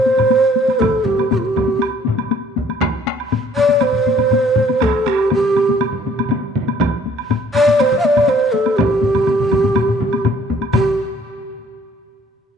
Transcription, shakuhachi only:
Already playing: C5
0.79 A4
1.04 G4
1.31 G4
1.38 F4
1.45 G4
3.56 D5
3.82 C5
4.82 A4
5.07 G4
5.34 G4
7.54 D5
7.80 C5
7.99 F5
8.05 D5
8.29 C5
8.52 A4
8.77 G4
10.74 G4

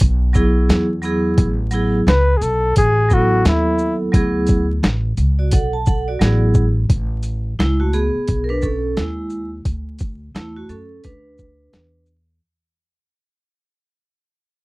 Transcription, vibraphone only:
0.33 F#3 B3 E4 G#4
1.02 F#3 B3 E4 G#4
1.71 F#3 B3 E4 G#4
3.09 F#3 B3 E4 A4
4.12 F#3 B3 E4 G#4
5.39 F#4 D5
5.52 A4 F#5
5.73 A5
5.87 A4 F#5
6.08 F#4 D5
6.19 F#3 B3 E4 G#4
7.59 G#3 E4
7.80 A3 F#4
7.93 B3 G#4
8.44 A#4
8.49 D4 B4
8.62 C#4 A4
8.97 G#3 E4
10.35 A3 E4
10.56 A3 F#4
10.69 C#4 A4
11.04 D4 B4

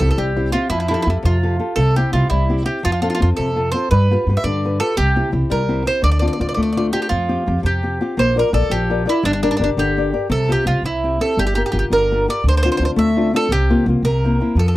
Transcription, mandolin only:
0.11 A4
0.18 G4
0.52 F4
0.70 E4
0.80 E4
0.88 E4
0.94 E4
1.02 E4
1.10 E4
1.25 F4
1.76 A4
1.96 G4
2.13 F4
2.30 E4
2.66 G4
2.85 F4
2.92 F4
3.02 F4
3.10 F4
3.15 F4
3.22 F4
3.37 A4
3.72 C5
3.91 B4
4.37 E5
4.44 D5
4.80 A4
4.97 G4
5.51 A#4
5.87 C5
6.04 D5
6.12 D5
6.19 D5
6.28 D5
6.33 D5
6.41 D5
6.49 D5
6.54 D5
6.63 D5
6.73 D5
6.77 D5
6.93 G4
7.02 G4
7.09 F4
7.66 G4
8.19 C5
8.39 A#4
8.54 A4
8.71 G4
9.09 E4
9.25 D4
9.33 D4
9.43 D4
9.51 D4
9.57 D4
9.64 D4
9.79 G4
10.32 A4
10.52 G4
10.67 F4
10.86 E4
11.21 A4
11.39 G4
11.47 G4
11.55 G4
11.66 G4
11.72 G4
11.79 G4
11.93 A#4
12.30 D5
12.49 C5
12.57 C5
12.63 C5
12.72 C5
12.77 C5
12.85 C5
12.99 E5
13.36 A4
13.52 G4
14.05 A#4
14.59 A4
14.68 A4

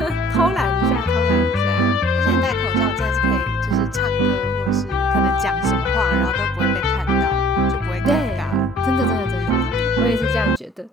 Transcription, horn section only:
0.09 E4
0.57 G4
0.95 A4
1.07 B4
1.54 D5
2.03 C5
2.50 A4
2.99 C5
3.95 B4
4.90 G4
5.64 A4
5.84 B4
6.34 C5
6.59 B4
6.83 A4
7.08 G4
7.80 E4
8.75 G4
9.51 A4
9.72 B4
10.22 C5

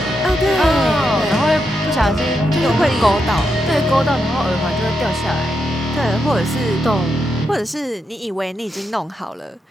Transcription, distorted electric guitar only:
Already playing: B2 F#3 B3 D#4 F#4
0.28 F#3 B3 D#4 F#4
0.45 B3 D#4 F#4
0.63 G#2 D#3 G#3 B3 D#4
1.14 G#3 B3 D#4
1.32 G#2 D#3 G#3 B3 D#4
1.66 D#3 G#3 B3 D#4
1.84 muted distorted electric guitar stroke
2.18 G#3 B3 D#4
2.35 muted distorted electric guitar stroke
2.52 G#3 B3 D#4
2.69 G#2 D#3 G#3 B3 D#4
3.03 D#3 G#3 B3 D#4
3.21 G#3 B3 D#4
3.37 D#2 A#2
3.41 D#3

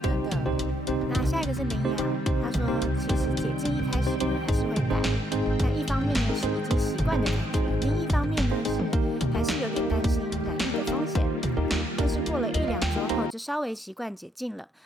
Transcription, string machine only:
0.04 D#3 G3 C4 G5
4.49 G#3
8.93 G3 A#3 G4
11.15 F4

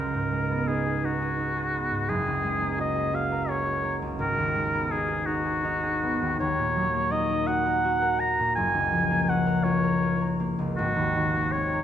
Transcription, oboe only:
Already playing: A#4
0.68 G#4
1.05 F#4
2.09 G#4
2.80 D#5
3.15 F5
3.49 C#5
4.20 A#4
4.92 G#4
5.26 F#4
6.40 C#5
7.11 D#5
7.47 F#5
8.20 A#5
8.55 G#5
9.29 F#5
9.64 C#5
10.76 F#4
11.52 C#5

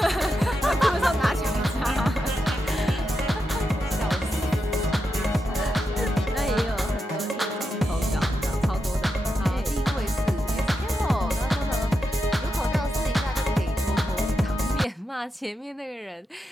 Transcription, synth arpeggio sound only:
0.00 G#4
0.11 A3
0.31 G#3
0.62 C4
0.72 C4
0.83 A3
0.93 F#3
1.03 A3
1.13 A3
1.24 G#3
1.34 A4
1.44 G#3
1.55 G#3
1.65 G#4
1.75 A3
1.96 G#3
2.26 G#3
2.37 G#4
2.47 G#3
2.57 A4
2.68 G#3
2.78 G#3
2.88 G#4
2.98 A3
3.19 G#3
3.50 G#3
3.60 G#4
3.70 G#3
3.81 A4
3.91 G#3
4.01 G#3
4.11 G#4
4.22 A3
4.42 G#3
4.73 G#3
4.83 G#4
4.94 G#3
5.04 A4
5.14 G#3
5.24 G#3
5.35 G#4
5.45 A3
5.66 G#3
5.96 G#3
6.07 G#4
6.17 G#3
6.27 A4
6.37 G#3
6.48 G#3
6.58 G#4
6.68 A3
6.89 G#3
7.20 G#3
7.30 F#3
7.40 A4
7.50 G#3
7.61 C4
7.71 G#3
7.81 G#3
7.92 G#3
8.02 A3
8.12 G#3
8.43 G#4
8.53 G#4
8.63 G#4
8.74 A3
8.94 G#3
9.05 G#3
9.15 G#3
9.25 A3
9.35 G#3
9.66 G#4
9.76 G#4
9.87 G#4
9.97 A3
10.18 G#3
10.28 G#3
10.38 G#3
10.48 A3
10.59 G#3
10.89 G#4
11.00 G#4
11.10 G#4
11.20 A3
11.41 G#3
11.51 G#3
11.61 G#3
11.72 A3
11.82 G#3
12.13 G#4
12.23 G#4
12.44 A3
12.64 G#3
12.74 G#3
12.85 G#3
12.95 A3
13.05 G#3
13.36 G#4
13.46 G#4
13.57 G#4
13.67 A3
13.87 G#3
13.98 G#3
14.08 G#3
14.18 A3
14.29 G#3
14.39 G#3
14.49 G#3
14.59 A3
14.70 G#3

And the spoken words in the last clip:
要哭的时候拿起来擦。快笑死。好好笑。那也有很多听众投稿，这样超多的。好，第一位是也是 Kenho，他说呢，有口罩私底下就可以偷偷 当面骂前面那个人，